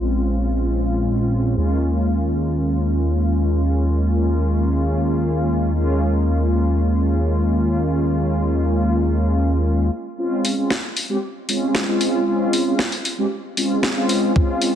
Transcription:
Already playing: analog synth bass A#1, analog polysynth G#3 C4 C#4 F4
1.56 analog synth bass D#2, analog polysynth G#3 A#3 C#4 F4
5.74 analog polysynth G#3 A#3 C#4 F4
10.17 analog polysynth G#3 C4 C#4 F4
10.45 open hi-hat
10.57 analog polysynth G#3 C4 C#4 F4
10.70 snare
10.97 open hi-hat
11.09 analog polysynth G#3 C4 C#4 G4
11.48 analog polysynth G#3 C4 C#4 F4, open hi-hat
11.75 snare
11.88 analog polysynth G#3 C4 C#4 F4
12.01 open hi-hat
12.26 analog polysynth G#3 C4 C#4 F4
12.53 open hi-hat
12.66 analog polysynth G#3 C4 C#4 F4
12.79 snare
12.92 open hi-hat
13.05 open hi-hat
13.18 analog polysynth G#3 C4 C#4 G4
13.57 analog polysynth G#3 C4 C#4 F4, open hi-hat
13.83 snare
13.96 analog polysynth G#3 C4 C#4 F4
14.09 open hi-hat
14.36 analog polysynth C4 C#4, kick
14.62 open hi-hat

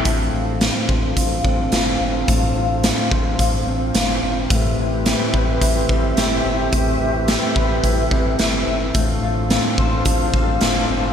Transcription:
Already playing: overdriven electric guitar C4 A4, clean electric guitar C4 E4 A4
0.05 sub bass A1, clean electric guitar A2, flute section D4 F4 A4 C5 F5, kick, closed hi-hat
0.33 sub bass A1, clean electric guitar F4
0.61 clean electric guitar C4, snare, closed hi-hat
0.89 sub bass A1, clean electric guitar C5, kick
1.16 sub bass A1, clean electric guitar F4, kick, closed hi-hat
1.44 sub bass A1, clean electric guitar C4, kick
1.72 sub bass G1, clean electric guitar F4, snare, closed hi-hat
2.00 sub bass G1, clean electric guitar C4
2.28 sub bass A1, clean electric guitar A2, kick, closed hi-hat
2.55 sub bass A1, clean electric guitar F4
2.83 clean electric guitar C4, snare, closed hi-hat
3.11 sub bass A1, clean electric guitar C5, kick
3.39 sub bass A1, clean electric guitar F4, kick, closed hi-hat
3.66 sub bass A1, clean electric guitar C4
3.94 sub bass G1, clean electric guitar F4, snare, closed hi-hat
4.23 sub bass G1, clean electric guitar C4
4.50 sub bass A1, clean electric guitar A2, flute section C4 G4 A4 B4 E5, kick, closed hi-hat
4.78 sub bass A1, clean electric guitar E4
5.06 clean electric guitar C4, snare, closed hi-hat
5.34 sub bass A1, clean electric guitar B4, kick
5.61 sub bass A1, clean electric guitar E4, kick, closed hi-hat
5.89 sub bass A1, clean electric guitar C4, kick
6.17 sub bass G1, clean electric guitar E4, snare, closed hi-hat
6.45 sub bass G1, clean electric guitar C4
6.72 sub bass A1, clean electric guitar A2, flute section B4, kick, closed hi-hat
7.00 sub bass A1, clean electric guitar E4
7.28 clean electric guitar C4, snare, closed hi-hat
7.56 sub bass A1, clean electric guitar B4, kick
7.84 sub bass A1, clean electric guitar E4, kick, closed hi-hat
8.11 sub bass A1, clean electric guitar C4, kick
8.39 sub bass G1, clean electric guitar E4, snare, closed hi-hat
8.67 sub bass G1, clean electric guitar C4
8.94 sub bass A1, clean electric guitar A2, flute section D4 F4 C5 F5, kick, closed hi-hat
9.22 sub bass A1, clean electric guitar F4
9.50 clean electric guitar C4, snare, closed hi-hat
9.78 sub bass A1, clean electric guitar C5, kick
10.05 sub bass A1, clean electric guitar F4, kick, closed hi-hat
10.34 sub bass A1, clean electric guitar C4, kick
10.61 sub bass G1, clean electric guitar F4, snare, closed hi-hat
10.89 sub bass G1, clean electric guitar C4

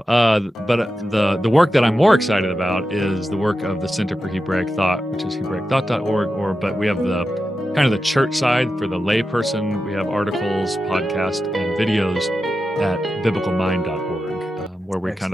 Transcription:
0.55 steel-string acoustic guitar G#2
0.86 steel-string acoustic guitar D#4
1.17 steel-string acoustic guitar F#3
1.77 steel-string acoustic guitar G#2
2.08 steel-string acoustic guitar B3
2.38 steel-string acoustic guitar F#3
2.69 steel-string acoustic guitar D#4
2.99 steel-string acoustic guitar D#3
3.29 steel-string acoustic guitar F#4
3.61 steel-string acoustic guitar F#3
4.21 steel-string acoustic guitar D#3
4.52 steel-string acoustic guitar D#4
4.82 steel-string acoustic guitar F#3
5.13 steel-string acoustic guitar F#4
5.44 steel-string acoustic guitar G#2
5.75 steel-string acoustic guitar D#4
6.05 steel-string acoustic guitar F#3
6.67 steel-string acoustic guitar G#2
6.97 steel-string acoustic guitar B3
7.26 steel-string acoustic guitar F#3
7.58 steel-string acoustic guitar D#4
7.88 steel-string acoustic guitar D#3
8.19 steel-string acoustic guitar D#4
8.49 steel-string acoustic guitar G3
9.10 steel-string acoustic guitar D#3
9.40 steel-string acoustic guitar C#4
9.71 steel-string acoustic guitar G3
10.01 steel-string acoustic guitar D#4
10.31 steel-string acoustic guitar G#2 G#4, electric slide guitar F#4
10.62 steel-string acoustic guitar D#4
10.93 steel-string acoustic guitar F#3, electric slide guitar G#4
11.24 steel-string acoustic guitar G#4
11.53 steel-string acoustic guitar G#2, electric slide guitar B4
11.84 steel-string acoustic guitar D#4, electric slide guitar G#4
12.15 steel-string acoustic guitar F#3, electric slide guitar B4
12.43 steel-string acoustic guitar G#4, electric slide guitar A#4
12.76 steel-string acoustic guitar D#3 A#4
13.05 steel-string acoustic guitar F#4, electric slide guitar G#4
13.35 steel-string acoustic guitar F#3, electric slide guitar F#4
13.66 steel-string acoustic guitar A#4
13.96 steel-string acoustic guitar D#3
14.27 steel-string acoustic guitar F#4
14.58 steel-string acoustic guitar F#3

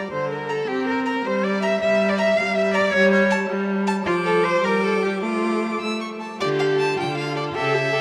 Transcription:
Already playing: violin D5
0.11 viola D3, cello C5, violin C5
0.31 cello A#4, violin A#4
0.49 violin A4 A#5, cello A4
0.68 viola C4, violin G4, cello G4
0.87 violin A#4, cello A#4
1.06 cello A#4, violin A#4 A#5
1.25 viola G3, violin C5, cello C5
1.44 cello D5, violin D5
1.62 cello E5, violin E5 A#5
1.81 viola G3, cello E5, violin E5
2.08 violin D5, cello D5
2.18 violin E5 A#5, cello E5
2.37 viola G3, violin F5, cello F5
2.55 cello E5, violin E5
2.74 cello D5, violin D5 A#5
2.93 viola G3, cello C#5, violin C#5
3.12 cello C#5, violin C#5
3.30 violin A5
3.49 viola G3
3.87 violin A5
4.06 viola F3, cello F4, violin F4 D6
4.25 cello A4, violin A4
4.44 violin C5, cello C5
4.63 viola G3, violin A#4 D6, cello A#4
4.83 violin A4, cello A4
5.03 violin G4, cello G4
5.22 viola A3, violin F4 D6, cello F4
5.81 viola A3, violin E6
6.01 violin C#6
6.21 violin A5
6.40 cello D3, violin F4 D5, viola G4
6.59 violin A4 F5
6.79 violin F4 A5
6.98 cello D3, viola F4, violin A4 G5
7.17 violin F4 F5
7.36 violin A4 D5
7.54 cello C#3, violin G4 E5, viola A4
7.74 viola G4, violin A4
7.92 violin G4, viola A4

